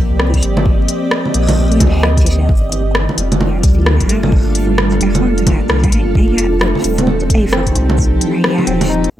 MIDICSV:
0, 0, Header, 1, 5, 480
1, 0, Start_track
1, 0, Key_signature, -2, "minor"
1, 0, Tempo, 458015
1, 690, Time_signature, 4, 2, 24, 8
1, 9537, End_track
2, 0, Start_track
2, 0, Title_t, "Ambient pad"
2, 0, Program_c, 0, 92
2, 0, Note_on_c, 0, 60, 67
2, 0, Note_on_c, 0, 67, 84
2, 0, Note_on_c, 0, 74, 84
2, 0, Note_on_c, 0, 75, 75
2, 2610, Note_off_c, 0, 75, 0
2, 2611, Note_on_c, 0, 55, 72
2, 2731, Note_on_c, 0, 65, 78
2, 2781, Note_on_c, 0, 62, 69
2, 3022, Note_on_c, 0, 69, 71
2, 3285, Note_off_c, 0, 74, 0
2, 3298, Note_off_c, 0, 67, 0
2, 3343, Note_off_c, 0, 60, 0
2, 6450, Note_off_c, 0, 55, 0
2, 6452, Note_off_c, 0, 65, 0
2, 6454, Note_on_c, 0, 53, 78
2, 6636, Note_on_c, 0, 60, 79
2, 6886, Note_on_c, 0, 67, 83
2, 7316, Note_off_c, 0, 62, 0
2, 9537, Note_off_c, 0, 53, 0
2, 9537, Note_off_c, 0, 60, 0
2, 9537, Note_off_c, 0, 67, 0
2, 9537, Note_off_c, 0, 69, 0
2, 9537, End_track
3, 0, Start_track
3, 0, Title_t, "Tine electric piano"
3, 0, Program_c, 1, 4
3, 0, Control_c, 1, 64, 127
3, 0, Note_on_c, 1, 53, 59
3, 0, Note_on_c, 1, 58, 66
3, 206, Note_on_c, 1, 60, 63
3, 331, Note_off_c, 1, 58, 0
3, 1052, Note_off_c, 1, 60, 0
3, 1408, Note_on_c, 1, 58, 55
3, 2253, Note_off_c, 1, 58, 0
3, 2622, Control_c, 1, 64, 0
3, 2628, Note_off_c, 1, 53, 0
3, 2818, Control_c, 1, 64, 127
3, 3807, Note_on_c, 1, 55, 60
3, 4008, Note_on_c, 1, 58, 50
3, 4289, Note_on_c, 1, 57, 67
3, 4653, Note_off_c, 1, 55, 0
3, 4782, Note_off_c, 1, 58, 0
3, 5133, Note_off_c, 1, 57, 0
3, 5726, Note_on_c, 1, 58, 55
3, 6461, Control_c, 1, 64, 0
3, 6572, Note_off_c, 1, 58, 0
3, 6628, Control_c, 1, 64, 127
3, 6926, Note_on_c, 1, 57, 63
3, 7128, Note_on_c, 1, 60, 50
3, 7272, Note_on_c, 1, 62, 51
3, 7772, Note_off_c, 1, 57, 0
3, 7877, Note_off_c, 1, 60, 0
3, 7889, Note_on_c, 1, 60, 80
3, 8065, Note_off_c, 1, 62, 0
3, 8088, Note_on_c, 1, 63, 52
3, 8734, Note_off_c, 1, 60, 0
3, 8862, Note_off_c, 1, 63, 0
3, 9086, Note_on_c, 1, 60, 65
3, 9286, Note_on_c, 1, 63, 50
3, 9311, Note_off_c, 1, 63, 0
3, 9324, Note_on_c, 1, 63, 80
3, 9537, Note_off_c, 1, 60, 0
3, 9537, Note_off_c, 1, 63, 0
3, 9537, End_track
4, 0, Start_track
4, 0, Title_t, "Sub bass"
4, 0, Program_c, 2, 38
4, 113, Note_on_c, 2, 36, 91
4, 436, Note_off_c, 2, 36, 0
4, 446, Note_on_c, 2, 31, 100
4, 916, Note_off_c, 2, 31, 0
4, 1410, Note_on_c, 2, 34, 80
4, 1887, Note_on_c, 2, 38, 82
4, 1903, Note_off_c, 2, 34, 0
4, 2597, Note_off_c, 2, 38, 0
4, 2610, Note_on_c, 2, 31, 83
4, 3219, Note_off_c, 2, 31, 0
4, 3329, Note_on_c, 2, 29, 83
4, 3807, Note_on_c, 2, 38, 97
4, 3823, Note_off_c, 2, 29, 0
4, 4177, Note_off_c, 2, 38, 0
4, 4197, Note_on_c, 2, 31, 83
4, 5238, Note_off_c, 2, 31, 0
4, 5249, Note_on_c, 2, 29, 84
4, 5858, Note_off_c, 2, 29, 0
4, 5968, Note_on_c, 2, 36, 79
4, 6208, Note_on_c, 2, 31, 87
4, 6224, Note_off_c, 2, 36, 0
4, 6434, Note_off_c, 2, 31, 0
4, 6447, Note_on_c, 2, 29, 94
4, 7057, Note_off_c, 2, 29, 0
4, 7169, Note_on_c, 2, 27, 79
4, 7778, Note_off_c, 2, 27, 0
4, 7797, Note_on_c, 2, 29, 92
4, 8118, Note_off_c, 2, 29, 0
4, 8124, Note_on_c, 2, 36, 97
4, 8595, Note_off_c, 2, 36, 0
4, 9086, Note_on_c, 2, 27, 83
4, 9537, Note_off_c, 2, 27, 0
4, 9537, End_track
5, 0, Start_track
5, 0, Title_t, "Drums"
5, 205, Note_on_c, 9, 37, 98
5, 309, Note_off_c, 9, 37, 0
5, 354, Note_on_c, 9, 42, 29
5, 356, Note_on_c, 9, 36, 57
5, 446, Note_off_c, 9, 42, 0
5, 446, Note_on_c, 9, 42, 55
5, 461, Note_off_c, 9, 36, 0
5, 551, Note_off_c, 9, 42, 0
5, 596, Note_on_c, 9, 61, 69
5, 688, Note_on_c, 9, 36, 116
5, 701, Note_off_c, 9, 61, 0
5, 792, Note_off_c, 9, 36, 0
5, 927, Note_on_c, 9, 42, 52
5, 1032, Note_off_c, 9, 42, 0
5, 1167, Note_on_c, 9, 37, 104
5, 1271, Note_off_c, 9, 37, 0
5, 1315, Note_on_c, 9, 61, 34
5, 1407, Note_on_c, 9, 42, 56
5, 1420, Note_off_c, 9, 61, 0
5, 1512, Note_off_c, 9, 42, 0
5, 1557, Note_on_c, 9, 42, 31
5, 1557, Note_on_c, 9, 61, 61
5, 1662, Note_off_c, 9, 42, 0
5, 1662, Note_off_c, 9, 61, 0
5, 1798, Note_on_c, 9, 42, 29
5, 1888, Note_on_c, 9, 36, 105
5, 1891, Note_off_c, 9, 42, 0
5, 1891, Note_on_c, 9, 42, 54
5, 1891, Note_on_c, 9, 61, 64
5, 1993, Note_off_c, 9, 36, 0
5, 1996, Note_off_c, 9, 42, 0
5, 1996, Note_off_c, 9, 61, 0
5, 2130, Note_on_c, 9, 37, 106
5, 2235, Note_off_c, 9, 37, 0
5, 2277, Note_on_c, 9, 36, 103
5, 2280, Note_on_c, 9, 42, 32
5, 2373, Note_off_c, 9, 42, 0
5, 2373, Note_on_c, 9, 42, 55
5, 2382, Note_off_c, 9, 36, 0
5, 2478, Note_off_c, 9, 42, 0
5, 2610, Note_on_c, 9, 36, 118
5, 2715, Note_off_c, 9, 36, 0
5, 2852, Note_on_c, 9, 42, 54
5, 2957, Note_off_c, 9, 42, 0
5, 3090, Note_on_c, 9, 37, 104
5, 3195, Note_off_c, 9, 37, 0
5, 3239, Note_on_c, 9, 61, 35
5, 3330, Note_on_c, 9, 42, 54
5, 3344, Note_off_c, 9, 61, 0
5, 3435, Note_off_c, 9, 42, 0
5, 3477, Note_on_c, 9, 42, 30
5, 3477, Note_on_c, 9, 61, 59
5, 3569, Note_off_c, 9, 61, 0
5, 3569, Note_on_c, 9, 61, 56
5, 3582, Note_off_c, 9, 42, 0
5, 3674, Note_off_c, 9, 61, 0
5, 3809, Note_on_c, 9, 36, 107
5, 3809, Note_on_c, 9, 42, 56
5, 3914, Note_off_c, 9, 36, 0
5, 3914, Note_off_c, 9, 42, 0
5, 4049, Note_on_c, 9, 37, 108
5, 4154, Note_off_c, 9, 37, 0
5, 4197, Note_on_c, 9, 36, 65
5, 4197, Note_on_c, 9, 42, 30
5, 4289, Note_off_c, 9, 42, 0
5, 4289, Note_on_c, 9, 42, 54
5, 4302, Note_off_c, 9, 36, 0
5, 4394, Note_off_c, 9, 42, 0
5, 4438, Note_on_c, 9, 61, 60
5, 4529, Note_on_c, 9, 36, 112
5, 4543, Note_off_c, 9, 61, 0
5, 4634, Note_off_c, 9, 36, 0
5, 4769, Note_on_c, 9, 42, 53
5, 4873, Note_off_c, 9, 42, 0
5, 5010, Note_on_c, 9, 37, 108
5, 5115, Note_off_c, 9, 37, 0
5, 5157, Note_on_c, 9, 61, 34
5, 5248, Note_on_c, 9, 42, 51
5, 5261, Note_off_c, 9, 61, 0
5, 5353, Note_off_c, 9, 42, 0
5, 5396, Note_on_c, 9, 42, 30
5, 5396, Note_on_c, 9, 61, 55
5, 5501, Note_off_c, 9, 42, 0
5, 5501, Note_off_c, 9, 61, 0
5, 5636, Note_on_c, 9, 42, 28
5, 5728, Note_on_c, 9, 36, 103
5, 5729, Note_off_c, 9, 42, 0
5, 5729, Note_on_c, 9, 42, 54
5, 5729, Note_on_c, 9, 61, 63
5, 5833, Note_off_c, 9, 36, 0
5, 5834, Note_off_c, 9, 42, 0
5, 5834, Note_off_c, 9, 61, 0
5, 5969, Note_on_c, 9, 37, 101
5, 6074, Note_off_c, 9, 37, 0
5, 6116, Note_on_c, 9, 36, 100
5, 6116, Note_on_c, 9, 42, 29
5, 6207, Note_off_c, 9, 42, 0
5, 6207, Note_on_c, 9, 42, 52
5, 6221, Note_off_c, 9, 36, 0
5, 6312, Note_off_c, 9, 42, 0
5, 6448, Note_on_c, 9, 36, 115
5, 6553, Note_off_c, 9, 36, 0
5, 6688, Note_on_c, 9, 42, 49
5, 6793, Note_off_c, 9, 42, 0
5, 6928, Note_on_c, 9, 37, 101
5, 7033, Note_off_c, 9, 37, 0
5, 7077, Note_on_c, 9, 61, 34
5, 7170, Note_on_c, 9, 42, 54
5, 7182, Note_off_c, 9, 61, 0
5, 7275, Note_off_c, 9, 42, 0
5, 7319, Note_on_c, 9, 42, 30
5, 7319, Note_on_c, 9, 61, 55
5, 7409, Note_off_c, 9, 61, 0
5, 7409, Note_on_c, 9, 61, 55
5, 7423, Note_off_c, 9, 42, 0
5, 7514, Note_off_c, 9, 61, 0
5, 7648, Note_on_c, 9, 36, 102
5, 7651, Note_on_c, 9, 42, 53
5, 7753, Note_off_c, 9, 36, 0
5, 7756, Note_off_c, 9, 42, 0
5, 7888, Note_on_c, 9, 37, 107
5, 7993, Note_off_c, 9, 37, 0
5, 8034, Note_on_c, 9, 42, 29
5, 8035, Note_on_c, 9, 36, 59
5, 8127, Note_off_c, 9, 42, 0
5, 8127, Note_on_c, 9, 42, 49
5, 8140, Note_off_c, 9, 36, 0
5, 8232, Note_off_c, 9, 42, 0
5, 8275, Note_on_c, 9, 61, 63
5, 8368, Note_on_c, 9, 36, 107
5, 8379, Note_off_c, 9, 61, 0
5, 8473, Note_off_c, 9, 36, 0
5, 8607, Note_on_c, 9, 42, 53
5, 8711, Note_off_c, 9, 42, 0
5, 8845, Note_on_c, 9, 37, 100
5, 8950, Note_off_c, 9, 37, 0
5, 8996, Note_on_c, 9, 61, 34
5, 9088, Note_on_c, 9, 42, 52
5, 9100, Note_off_c, 9, 61, 0
5, 9192, Note_off_c, 9, 42, 0
5, 9234, Note_on_c, 9, 42, 28
5, 9234, Note_on_c, 9, 61, 61
5, 9339, Note_off_c, 9, 42, 0
5, 9339, Note_off_c, 9, 61, 0
5, 9476, Note_on_c, 9, 42, 28
5, 9537, Note_off_c, 9, 42, 0
5, 9537, End_track
0, 0, End_of_file